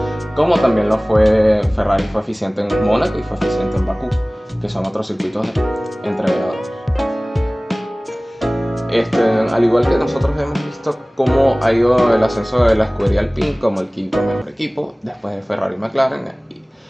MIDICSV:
0, 0, Header, 1, 5, 480
1, 0, Start_track
1, 0, Key_signature, 5, "minor"
1, 0, Tempo, 714286
1, 1816, Time_signature, 4, 2, 24, 8
1, 9693, End_track
2, 0, Start_track
2, 0, Title_t, "Hollow-body jazz guitar"
2, 0, Program_c, 0, 26
2, 3748, Note_on_c, 0, 66, 79
2, 4067, Note_off_c, 0, 66, 0
2, 4069, Note_on_c, 0, 68, 84
2, 4388, Note_on_c, 0, 71, 82
2, 4392, Note_off_c, 0, 68, 0
2, 4670, Note_off_c, 0, 71, 0
2, 4673, Note_on_c, 0, 72, 65
2, 4701, Note_off_c, 0, 72, 0
2, 4705, Note_on_c, 0, 73, 93
2, 4943, Note_off_c, 0, 73, 0
2, 4946, Note_on_c, 0, 69, 87
2, 5187, Note_off_c, 0, 69, 0
2, 5189, Note_on_c, 0, 68, 90
2, 5429, Note_off_c, 0, 68, 0
2, 5432, Note_on_c, 0, 70, 71
2, 6837, Note_off_c, 0, 70, 0
2, 9693, End_track
3, 0, Start_track
3, 0, Title_t, "Upright piano"
3, 0, Program_c, 1, 0
3, 0, Note_on_c, 1, 59, 80
3, 0, Note_on_c, 1, 63, 78
3, 0, Note_on_c, 1, 66, 80
3, 0, Note_on_c, 1, 70, 96
3, 291, Note_off_c, 1, 59, 0
3, 294, Note_off_c, 1, 63, 0
3, 296, Note_off_c, 1, 66, 0
3, 297, Note_off_c, 1, 70, 0
3, 371, Note_on_c, 1, 59, 83
3, 378, Note_on_c, 1, 63, 73
3, 381, Note_on_c, 1, 66, 74
3, 386, Note_on_c, 1, 73, 89
3, 1093, Note_off_c, 1, 59, 0
3, 1096, Note_off_c, 1, 63, 0
3, 1097, Note_off_c, 1, 66, 0
3, 1100, Note_off_c, 1, 73, 0
3, 1816, Note_on_c, 1, 59, 84
3, 1818, Note_on_c, 1, 63, 77
3, 1821, Note_on_c, 1, 66, 74
3, 1826, Note_on_c, 1, 71, 90
3, 2213, Note_off_c, 1, 59, 0
3, 2214, Note_off_c, 1, 63, 0
3, 2216, Note_off_c, 1, 66, 0
3, 2218, Note_off_c, 1, 71, 0
3, 2289, Note_on_c, 1, 59, 77
3, 2291, Note_on_c, 1, 63, 72
3, 2294, Note_on_c, 1, 66, 76
3, 2298, Note_on_c, 1, 71, 90
3, 3011, Note_off_c, 1, 59, 0
3, 3013, Note_off_c, 1, 63, 0
3, 3014, Note_off_c, 1, 66, 0
3, 3016, Note_off_c, 1, 71, 0
3, 3733, Note_on_c, 1, 59, 70
3, 3736, Note_on_c, 1, 63, 66
3, 3740, Note_on_c, 1, 66, 57
3, 3744, Note_on_c, 1, 68, 56
3, 3789, Note_on_c, 1, 70, 73
3, 3798, Note_off_c, 1, 68, 0
3, 4131, Note_off_c, 1, 59, 0
3, 4133, Note_off_c, 1, 63, 0
3, 4135, Note_off_c, 1, 66, 0
3, 4160, Note_off_c, 1, 70, 0
3, 4209, Note_on_c, 1, 59, 62
3, 4214, Note_on_c, 1, 63, 63
3, 4215, Note_on_c, 1, 66, 65
3, 4222, Note_on_c, 1, 73, 74
3, 4682, Note_off_c, 1, 63, 0
3, 4688, Note_on_c, 1, 57, 69
3, 4692, Note_on_c, 1, 61, 63
3, 4692, Note_on_c, 1, 63, 66
3, 4693, Note_off_c, 1, 59, 0
3, 4695, Note_on_c, 1, 80, 77
3, 4696, Note_off_c, 1, 66, 0
3, 4699, Note_off_c, 1, 73, 0
3, 5475, Note_off_c, 1, 57, 0
3, 5477, Note_off_c, 1, 61, 0
3, 5477, Note_off_c, 1, 63, 0
3, 5479, Note_off_c, 1, 80, 0
3, 5651, Note_on_c, 1, 58, 68
3, 5654, Note_on_c, 1, 61, 61
3, 5659, Note_on_c, 1, 64, 69
3, 5662, Note_on_c, 1, 68, 78
3, 6050, Note_off_c, 1, 58, 0
3, 6052, Note_off_c, 1, 61, 0
3, 6054, Note_off_c, 1, 64, 0
3, 6056, Note_off_c, 1, 68, 0
3, 6134, Note_on_c, 1, 58, 79
3, 6137, Note_on_c, 1, 61, 72
3, 6139, Note_on_c, 1, 64, 70
3, 6143, Note_on_c, 1, 66, 95
3, 6609, Note_off_c, 1, 61, 0
3, 6615, Note_off_c, 1, 58, 0
3, 6617, Note_off_c, 1, 64, 0
3, 6617, Note_on_c, 1, 59, 89
3, 6619, Note_on_c, 1, 61, 81
3, 6620, Note_off_c, 1, 66, 0
3, 6622, Note_on_c, 1, 67, 84
3, 6625, Note_on_c, 1, 70, 93
3, 7400, Note_off_c, 1, 59, 0
3, 7401, Note_off_c, 1, 61, 0
3, 7402, Note_off_c, 1, 67, 0
3, 7404, Note_off_c, 1, 70, 0
3, 7570, Note_on_c, 1, 59, 78
3, 7574, Note_on_c, 1, 63, 76
3, 7575, Note_on_c, 1, 66, 83
3, 7583, Note_on_c, 1, 70, 94
3, 7970, Note_off_c, 1, 59, 0
3, 7972, Note_off_c, 1, 63, 0
3, 7972, Note_off_c, 1, 66, 0
3, 7976, Note_off_c, 1, 70, 0
3, 8052, Note_on_c, 1, 59, 83
3, 8055, Note_on_c, 1, 63, 79
3, 8060, Note_on_c, 1, 66, 78
3, 8062, Note_on_c, 1, 67, 73
3, 8105, Note_on_c, 1, 68, 91
3, 8117, Note_off_c, 1, 67, 0
3, 8773, Note_off_c, 1, 59, 0
3, 8774, Note_off_c, 1, 63, 0
3, 8777, Note_off_c, 1, 66, 0
3, 8799, Note_off_c, 1, 68, 0
3, 9491, Note_on_c, 1, 59, 85
3, 9494, Note_on_c, 1, 63, 80
3, 9498, Note_on_c, 1, 66, 80
3, 9502, Note_on_c, 1, 71, 93
3, 9693, Note_off_c, 1, 59, 0
3, 9693, Note_off_c, 1, 63, 0
3, 9693, Note_off_c, 1, 66, 0
3, 9693, Note_off_c, 1, 71, 0
3, 9693, End_track
4, 0, Start_track
4, 0, Title_t, "Upright bass"
4, 0, Program_c, 2, 32
4, 0, Note_on_c, 2, 32, 98
4, 747, Note_off_c, 2, 32, 0
4, 776, Note_on_c, 2, 30, 79
4, 1024, Note_off_c, 2, 30, 0
4, 1101, Note_on_c, 2, 29, 85
4, 1407, Note_off_c, 2, 29, 0
4, 1823, Note_on_c, 2, 32, 92
4, 2753, Note_off_c, 2, 32, 0
4, 3023, Note_on_c, 2, 34, 82
4, 3206, Note_off_c, 2, 34, 0
4, 5657, Note_on_c, 2, 34, 88
4, 6590, Note_off_c, 2, 34, 0
4, 6607, Note_on_c, 2, 39, 95
4, 6796, Note_off_c, 2, 39, 0
4, 6861, Note_on_c, 2, 37, 84
4, 7045, Note_off_c, 2, 37, 0
4, 7574, Note_on_c, 2, 32, 90
4, 8426, Note_off_c, 2, 32, 0
4, 8459, Note_on_c, 2, 30, 75
4, 8706, Note_off_c, 2, 30, 0
4, 8781, Note_on_c, 2, 29, 92
4, 9087, Note_off_c, 2, 29, 0
4, 9495, Note_on_c, 2, 32, 86
4, 9693, Note_off_c, 2, 32, 0
4, 9693, End_track
5, 0, Start_track
5, 0, Title_t, "Drums"
5, 133, Note_on_c, 9, 82, 53
5, 200, Note_off_c, 9, 82, 0
5, 373, Note_on_c, 9, 38, 97
5, 374, Note_on_c, 9, 42, 73
5, 441, Note_off_c, 9, 38, 0
5, 441, Note_off_c, 9, 42, 0
5, 612, Note_on_c, 9, 82, 44
5, 679, Note_off_c, 9, 82, 0
5, 776, Note_on_c, 9, 36, 86
5, 843, Note_off_c, 9, 36, 0
5, 846, Note_on_c, 9, 42, 90
5, 913, Note_off_c, 9, 42, 0
5, 1095, Note_on_c, 9, 42, 40
5, 1095, Note_on_c, 9, 82, 39
5, 1099, Note_on_c, 9, 36, 94
5, 1163, Note_off_c, 9, 42, 0
5, 1163, Note_off_c, 9, 82, 0
5, 1166, Note_off_c, 9, 36, 0
5, 1334, Note_on_c, 9, 42, 59
5, 1336, Note_on_c, 9, 38, 102
5, 1401, Note_off_c, 9, 42, 0
5, 1403, Note_off_c, 9, 38, 0
5, 1572, Note_on_c, 9, 82, 51
5, 1639, Note_off_c, 9, 82, 0
5, 1814, Note_on_c, 9, 42, 80
5, 1881, Note_off_c, 9, 42, 0
5, 2051, Note_on_c, 9, 42, 54
5, 2051, Note_on_c, 9, 82, 51
5, 2118, Note_off_c, 9, 42, 0
5, 2118, Note_off_c, 9, 82, 0
5, 2296, Note_on_c, 9, 38, 108
5, 2296, Note_on_c, 9, 42, 81
5, 2363, Note_off_c, 9, 38, 0
5, 2363, Note_off_c, 9, 42, 0
5, 2529, Note_on_c, 9, 36, 83
5, 2530, Note_on_c, 9, 82, 47
5, 2596, Note_off_c, 9, 36, 0
5, 2597, Note_off_c, 9, 82, 0
5, 2766, Note_on_c, 9, 36, 93
5, 2770, Note_on_c, 9, 42, 93
5, 2833, Note_off_c, 9, 36, 0
5, 2837, Note_off_c, 9, 42, 0
5, 3020, Note_on_c, 9, 42, 39
5, 3020, Note_on_c, 9, 82, 37
5, 3087, Note_off_c, 9, 42, 0
5, 3087, Note_off_c, 9, 82, 0
5, 3256, Note_on_c, 9, 42, 58
5, 3323, Note_off_c, 9, 42, 0
5, 3491, Note_on_c, 9, 82, 55
5, 3494, Note_on_c, 9, 38, 89
5, 3558, Note_off_c, 9, 82, 0
5, 3561, Note_off_c, 9, 38, 0
5, 3653, Note_on_c, 9, 38, 77
5, 3720, Note_off_c, 9, 38, 0
5, 3732, Note_on_c, 9, 42, 83
5, 3735, Note_on_c, 9, 36, 93
5, 3799, Note_off_c, 9, 42, 0
5, 3803, Note_off_c, 9, 36, 0
5, 3974, Note_on_c, 9, 82, 57
5, 4042, Note_off_c, 9, 82, 0
5, 4215, Note_on_c, 9, 38, 109
5, 4216, Note_on_c, 9, 42, 68
5, 4282, Note_off_c, 9, 38, 0
5, 4283, Note_off_c, 9, 42, 0
5, 4459, Note_on_c, 9, 82, 44
5, 4526, Note_off_c, 9, 82, 0
5, 4620, Note_on_c, 9, 36, 89
5, 4687, Note_off_c, 9, 36, 0
5, 4697, Note_on_c, 9, 42, 86
5, 4764, Note_off_c, 9, 42, 0
5, 4942, Note_on_c, 9, 36, 98
5, 4943, Note_on_c, 9, 42, 42
5, 4943, Note_on_c, 9, 82, 38
5, 5009, Note_off_c, 9, 36, 0
5, 5010, Note_off_c, 9, 42, 0
5, 5010, Note_off_c, 9, 82, 0
5, 5177, Note_on_c, 9, 42, 54
5, 5179, Note_on_c, 9, 38, 112
5, 5244, Note_off_c, 9, 42, 0
5, 5246, Note_off_c, 9, 38, 0
5, 5412, Note_on_c, 9, 82, 53
5, 5480, Note_off_c, 9, 82, 0
5, 5655, Note_on_c, 9, 42, 83
5, 5723, Note_off_c, 9, 42, 0
5, 5893, Note_on_c, 9, 82, 54
5, 5960, Note_off_c, 9, 82, 0
5, 6134, Note_on_c, 9, 38, 105
5, 6135, Note_on_c, 9, 42, 76
5, 6201, Note_off_c, 9, 38, 0
5, 6202, Note_off_c, 9, 42, 0
5, 6374, Note_on_c, 9, 82, 46
5, 6441, Note_off_c, 9, 82, 0
5, 6605, Note_on_c, 9, 36, 87
5, 6608, Note_on_c, 9, 42, 101
5, 6672, Note_off_c, 9, 36, 0
5, 6676, Note_off_c, 9, 42, 0
5, 6778, Note_on_c, 9, 38, 33
5, 6845, Note_off_c, 9, 38, 0
5, 6859, Note_on_c, 9, 36, 98
5, 6861, Note_on_c, 9, 42, 39
5, 6861, Note_on_c, 9, 82, 43
5, 6927, Note_off_c, 9, 36, 0
5, 6928, Note_off_c, 9, 42, 0
5, 6928, Note_off_c, 9, 82, 0
5, 7090, Note_on_c, 9, 42, 59
5, 7092, Note_on_c, 9, 38, 108
5, 7158, Note_off_c, 9, 42, 0
5, 7159, Note_off_c, 9, 38, 0
5, 7332, Note_on_c, 9, 82, 50
5, 7399, Note_off_c, 9, 82, 0
5, 7570, Note_on_c, 9, 42, 74
5, 7573, Note_on_c, 9, 36, 100
5, 7637, Note_off_c, 9, 42, 0
5, 7641, Note_off_c, 9, 36, 0
5, 7809, Note_on_c, 9, 82, 55
5, 7876, Note_off_c, 9, 82, 0
5, 8053, Note_on_c, 9, 38, 105
5, 8054, Note_on_c, 9, 42, 76
5, 8120, Note_off_c, 9, 38, 0
5, 8121, Note_off_c, 9, 42, 0
5, 8291, Note_on_c, 9, 82, 45
5, 8358, Note_off_c, 9, 82, 0
5, 8456, Note_on_c, 9, 36, 96
5, 8523, Note_off_c, 9, 36, 0
5, 8525, Note_on_c, 9, 42, 89
5, 8592, Note_off_c, 9, 42, 0
5, 8779, Note_on_c, 9, 42, 40
5, 8779, Note_on_c, 9, 82, 44
5, 8780, Note_on_c, 9, 36, 94
5, 8847, Note_off_c, 9, 36, 0
5, 8847, Note_off_c, 9, 42, 0
5, 8847, Note_off_c, 9, 82, 0
5, 9014, Note_on_c, 9, 42, 62
5, 9015, Note_on_c, 9, 38, 104
5, 9081, Note_off_c, 9, 42, 0
5, 9083, Note_off_c, 9, 38, 0
5, 9250, Note_on_c, 9, 82, 54
5, 9317, Note_off_c, 9, 82, 0
5, 9493, Note_on_c, 9, 42, 76
5, 9561, Note_off_c, 9, 42, 0
5, 9693, End_track
0, 0, End_of_file